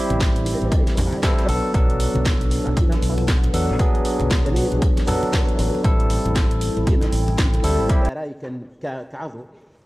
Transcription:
0.00 1.20 G3 medium
0.00 1.20 C4 medium
0.00 1.21 E4 medium
0.00 3.03 E4 medium
0.00 1.21 G4 loud
0.00 8.09 A4 medium
0.00 1.49 C5 medium
0.00 1.49 G5 medium
0.10 0.53 A1 loud
0.10 closed hi-hat soft
0.10 muted conga soft
0.10 high conga medium
0.20 kick loud
0.20 snare loud
0.20 closed hi-hat medium
0.36 closed hi-hat medium
0.46 closed hi-hat medium
0.46 open hi-hat loud
0.61 0.68 A1 medium
0.61 closed hi-hat soft
0.72 kick loud
0.72 closed hi-hat medium
0.87 snare soft
0.87 closed hi-hat soft
0.87 closed hi-hat medium
0.87 muted conga medium
0.97 1.07 A1 medium
0.97 closed hi-hat medium
0.97 open hi-hat loud
0.97 low conga loud
1.12 muted conga medium
1.23 1.46 G3 medium
1.23 1.46 C4 medium
1.23 1.46 E4 medium
1.23 1.46 A4 loud
1.23 kick loud
1.23 snare loud
1.23 closed hi-hat medium
1.38 snare medium
1.38 closed hi-hat medium
1.48 1.58 B1 medium
1.48 1.72 F#3 medium
1.48 1.72 B3 medium
1.48 7.11 D4 medium
1.48 1.72 D4 medium
1.48 1.72 A4 medium
1.48 closed hi-hat medium
1.48 open hi-hat loud
1.65 5.85 B4 medium
1.74 2.06 B1 medium
1.74 3.51 F#3 medium
1.74 3.51 B3 medium
1.74 3.52 D4 medium
1.74 3.52 A4 medium
1.74 kick loud
1.74 closed hi-hat medium
1.90 closed hi-hat soft
2.00 closed hi-hat medium
2.00 open hi-hat loud
2.15 2.58 B1 medium
2.15 muted conga soft
2.15 high conga medium
2.25 kick loud
2.25 snare loud
2.25 closed hi-hat medium
2.41 closed hi-hat soft
2.51 closed hi-hat medium
2.51 open hi-hat loud
2.65 2.73 B1 medium
2.65 5.85 F#5 medium
2.65 closed hi-hat soft
2.77 kick loud
2.77 closed hi-hat medium
2.77 low conga medium
2.92 snare medium
2.92 closed hi-hat medium
2.92 muted conga soft
3.02 3.48 B1 medium
3.02 closed hi-hat medium
3.02 open hi-hat loud
3.18 muted conga medium
3.28 kick loud
3.28 snare loud
3.28 closed hi-hat medium
3.44 closed hi-hat medium
3.44 muted conga medium
3.53 3.71 E2 medium
3.53 3.77 F#3 medium
3.53 3.77 B3 medium
3.53 3.77 D4 medium
3.53 3.77 A4 medium
3.53 closed hi-hat medium
3.53 open hi-hat loud
3.69 3.76 B1 medium
3.79 5.05 F#3 medium
3.79 5.06 B3 medium
3.79 5.06 D4 medium
3.79 5.06 G#4 medium
3.79 kick loud
3.79 closed hi-hat medium
3.95 closed hi-hat soft
4.05 closed hi-hat medium
4.05 open hi-hat loud
4.20 4.63 B1 medium
4.20 closed hi-hat soft
4.20 muted conga soft
4.20 high conga medium
4.31 kick loud
4.31 snare loud
4.31 closed hi-hat medium
4.46 closed hi-hat soft
4.56 closed hi-hat medium
4.56 open hi-hat loud
4.72 4.78 B1 medium
4.72 closed hi-hat soft
4.82 kick loud
4.82 closed hi-hat medium
4.97 snare soft
4.97 closed hi-hat soft
4.97 muted conga medium
5.07 5.82 F#3 medium
5.07 5.82 B3 medium
5.07 5.82 D4 medium
5.07 5.82 A4 medium
5.07 closed hi-hat medium
5.07 open hi-hat loud
5.07 low conga medium
5.23 muted conga medium
5.33 kick loud
5.33 snare loud
5.33 closed hi-hat medium
5.49 closed hi-hat soft
5.59 5.69 A1 medium
5.59 closed hi-hat medium
5.59 open hi-hat loud
5.75 muted conga soft
5.84 6.17 A1 loud
5.84 7.61 G3 medium
5.84 7.61 C4 medium
5.84 8.09 E4 medium
5.84 7.62 E4 medium
5.84 7.62 A4 medium
5.84 kick loud
5.84 closed hi-hat medium
6.00 closed hi-hat soft
6.10 closed hi-hat medium
6.10 open hi-hat loud
6.25 6.68 A1 medium
6.25 8.09 G5 medium
6.25 closed hi-hat soft
6.25 muted conga soft
6.25 high conga medium
6.30 8.09 C5 medium
6.36 kick loud
6.36 snare loud
6.36 closed hi-hat medium
6.51 closed hi-hat medium
6.61 closed hi-hat medium
6.61 open hi-hat loud
6.77 6.83 A1 medium
6.77 closed hi-hat soft
6.87 kick loud
6.87 closed hi-hat medium
6.87 low conga medium
7.01 snare medium
7.01 closed hi-hat soft
7.01 muted conga soft
7.12 7.58 A1 medium
7.12 closed hi-hat medium
7.12 open hi-hat loud
7.28 muted conga medium
7.38 kick loud
7.38 snare loud
7.38 closed hi-hat medium
7.54 closed hi-hat soft
7.54 muted conga medium
7.63 7.79 D2 medium
7.63 7.87 G3 medium
7.63 7.87 C4 medium
7.63 7.87 E4 medium
7.63 7.87 A4 medium
7.63 closed hi-hat medium
7.63 open hi-hat loud
7.79 7.86 A1 medium
7.89 8.09 G3 medium
7.89 8.09 C4 medium
7.89 8.09 E4 medium
7.89 8.09 G4 medium
7.89 kick loud
7.89 closed hi-hat medium
8.05 closed hi-hat medium

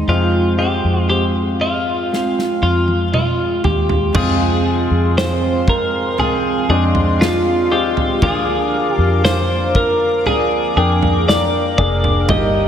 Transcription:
0.00 4.11 G#3 medium
0.00 0.12 D#4 medium
0.00 4.11 C6 medium
0.07 0.80 F2 medium
0.07 0.59 F2 soft
0.07 0.59 C3 medium
0.07 0.59 F3 medium
0.07 0.57 G#3 medium
0.07 0.59 G#3 medium
0.07 0.57 C4 soft
0.07 0.58 C4 medium
0.07 0.57 F4 soft
0.07 0.58 F4 medium
0.07 0.57 F4 medium
0.07 0.57 C5 medium
0.07 4.11 F5 medium
0.58 2.09 F3 soft
0.58 1.07 G#3 medium
0.58 2.11 G#3 soft
0.58 1.07 C4 medium
0.58 2.13 C4 soft
0.58 2.15 F4 soft
0.58 1.08 F4 soft
0.58 1.08 G4 medium
0.58 1.08 C5 medium
0.84 2.59 F2 medium
1.10 3.03 G#3 soft
1.10 3.04 C4 soft
1.10 3.03 F4 soft
1.10 1.23 G4 medium
1.10 3.04 C5 medium
1.61 2.62 F4 medium
2.09 4.14 F3 soft
2.09 4.15 G#3 soft
2.13 4.16 C4 soft
2.13 4.17 F4 soft
2.13 snare soft
2.39 snare soft
2.62 3.60 F2 medium
2.62 3.13 F4 medium
2.88 high tom soft
3.14 3.64 F4 soft
3.14 mid tom medium
3.64 4.12 D#2 medium
3.64 4.15 G4 medium
3.64 floor tom medium
3.89 floor tom medium
4.13 6.16 F2 medium
4.13 4.87 F2 loud
4.13 6.16 C3 medium
4.13 6.17 F3 medium
4.13 8.17 G#3 medium
4.13 6.08 G#3 medium
4.13 6.17 G#3 medium
4.13 6.08 C4 medium
4.13 6.18 C4 medium
4.13 6.09 F4 medium
4.13 5.18 G#4 medium
4.13 12.25 F5 medium
4.13 8.17 C6 medium
4.13 kick loud
4.13 floor tom loud
4.13 crash loud
4.17 6.18 F4 medium
4.91 6.65 F2 medium
5.18 5.69 C5 medium
5.18 snare loud
5.68 6.19 A#4 medium
5.68 kick medium
6.17 7.20 F2 medium
6.17 7.20 C3 medium
6.17 7.19 F3 medium
6.17 7.19 G#3 medium
6.17 7.20 C4 medium
6.17 7.21 F4 medium
6.17 6.69 G#4 medium
6.17 floor tom soft
6.69 7.71 F2 medium
6.69 7.66 G#3 medium
6.69 7.66 C4 medium
6.69 7.67 D4 medium
6.69 6.84 G#4 medium
6.95 floor tom medium
7.19 8.23 F3 medium
7.19 8.22 G#3 medium
7.19 8.23 C4 medium
7.19 7.73 F4 medium
7.19 8.25 F4 medium
7.19 snare loud
7.71 8.22 D#2 medium
7.71 8.20 G#3 medium
7.71 8.20 C4 medium
7.71 8.20 F4 medium
7.71 8.23 G4 medium
7.97 floor tom medium
8.21 10.23 F2 medium
8.21 8.94 F2 loud
8.21 10.24 D3 medium
8.21 10.25 F3 medium
8.21 10.16 A#3 medium
8.21 10.26 A#3 medium
8.21 10.16 D4 medium
8.21 10.27 D4 medium
8.21 10.16 F4 medium
8.21 8.93 G#4 medium
8.21 12.67 A#4 medium
8.21 12.25 D6 medium
8.21 kick loud
8.21 floor tom loud
8.26 10.27 F4 medium
8.93 9.24 G4 medium
8.98 10.72 F2 medium
9.25 9.76 C5 loud
9.25 snare loud
9.75 10.26 A#4 medium
9.75 kick medium
10.24 12.28 F2 medium
10.24 12.29 D3 medium
10.24 12.28 F3 medium
10.24 12.28 A#3 medium
10.24 12.29 D4 medium
10.24 10.76 G#4 loud
10.24 floor tom soft
10.28 12.30 F4 medium
10.77 11.74 F2 medium
10.77 11.74 A#3 medium
10.77 11.73 D4 medium
10.77 11.28 G#4 loud
10.77 11.74 G5 medium
11.02 floor tom medium
11.28 11.77 D5 medium
11.28 snare loud
11.78 12.29 F1 medium
11.78 12.26 A#3 medium
11.78 12.27 D4 medium
11.78 12.27 G#4 medium
11.78 12.30 D5 loud
11.78 kick medium
12.04 floor tom medium
12.28 12.67 G1 loud
12.28 12.67 G2 medium
12.28 12.67 G3 medium
12.28 12.67 A#3 medium
12.28 12.67 D#4 medium
12.28 12.67 G4 medium
12.28 12.67 D#5 loud
12.28 12.67 G5 medium
12.28 12.67 D#6 medium
12.28 kick loud
12.28 floor tom loud

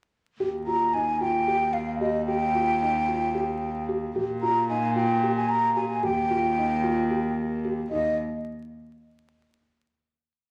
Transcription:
0.40 4.17 D#2 medium
0.40 0.62 G4 medium
0.66 0.89 F4 medium
0.66 0.95 A#5 medium
0.94 1.16 D#4 medium
0.94 1.20 G#5 medium
1.21 1.42 F4 medium
1.21 1.75 G5 medium
1.47 1.91 G4 medium
1.73 1.99 F5 medium
2.00 2.23 G4 medium
2.00 2.25 D#5 medium
2.26 2.50 G4 medium
2.26 3.84 G5 medium
2.55 2.76 F4 medium
2.81 3.03 D#4 medium
3.08 3.30 F4 medium
3.35 3.78 G4 medium
3.89 4.10 G4 medium
4.15 6.06 A#2 medium
4.15 4.37 G4 medium
4.42 4.64 F4 medium
4.42 4.67 A#5 medium
4.69 4.91 D#4 medium
4.69 4.94 G#5 medium
4.95 5.17 F4 medium
4.95 5.33 G5 medium
5.23 5.66 G4 medium
5.36 5.50 G#5 medium
5.49 5.75 A#5 medium
5.75 5.98 G4 medium
5.75 6.01 G#5 medium
6.03 7.88 D#2 medium
6.03 6.25 G4 medium
6.03 7.34 G5 medium
6.30 6.52 F4 medium
6.57 6.79 D#4 medium
6.83 7.05 F4 medium
7.10 7.54 G4 medium
7.64 7.86 G4 medium
7.90 8.16 D#2 medium
7.90 8.16 D#4 medium
7.90 8.15 D#5 medium

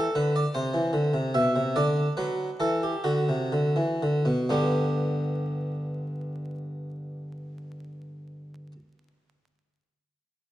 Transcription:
0.00 0.51 D4 soft
0.00 0.16 A4 medium
0.15 0.43 D3 medium
0.15 0.34 B4 medium
0.36 0.54 D5 medium
0.54 0.73 C3 soft
0.54 1.22 C5 medium
0.74 0.92 E3 medium
0.93 1.12 D3 medium
1.14 1.33 C3 medium
1.34 1.54 B2 soft
1.34 1.75 E5 medium
1.56 1.75 C3 soft
1.76 2.06 D3 soft
1.76 3.02 D4 soft
1.76 2.11 D5 medium
2.17 2.49 F#3 soft
2.17 2.60 B4 medium
2.60 2.92 E3 soft
2.60 2.82 A4 medium
2.83 3.06 G4 soft
3.04 3.27 D3 soft
3.04 4.29 F#4 soft
3.29 3.51 C3 soft
3.52 3.76 D3 soft
3.76 4.00 E3 soft
4.02 4.26 D3 soft
4.25 4.49 B2 soft
4.49 8.72 G2 soft
4.49 8.72 D3 soft
4.49 8.72 B3 soft
4.49 8.72 D4 soft
4.49 8.73 G4 soft

